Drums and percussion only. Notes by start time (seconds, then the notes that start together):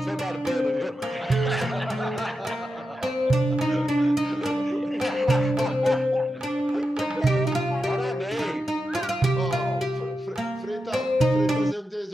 0.04 darbuka ka
0.45 darbuka tek
0.74 darbuka ka
1.03 darbuka tek
1.30 darbuka dum
1.59 darbuka tek
2.02 darbuka ka
2.45 darbuka tek
2.74 darbuka ka
3.03 darbuka tek
3.30 darbuka dum
3.59 darbuka tek
4.01 darbuka ka
4.43 darbuka tek
4.72 darbuka ka
5.00 darbuka tek
5.28 darbuka dum
5.57 darbuka tek
5.98 darbuka ka
6.41 darbuka tek
6.69 darbuka tek
6.83 darbuka ka
6.97 darbuka tek
7.11 darbuka ka
7.24 darbuka dum
7.52 darbuka tek
7.95 darbuka ka
8.37 darbuka tek
8.66 darbuka ka
8.94 darbuka tek
9.22 darbuka dum
9.51 darbuka tek
9.93 darbuka ka
10.36 darbuka tek
10.65 darbuka ka
10.92 darbuka tek
11.20 darbuka dum
11.49 darbuka tek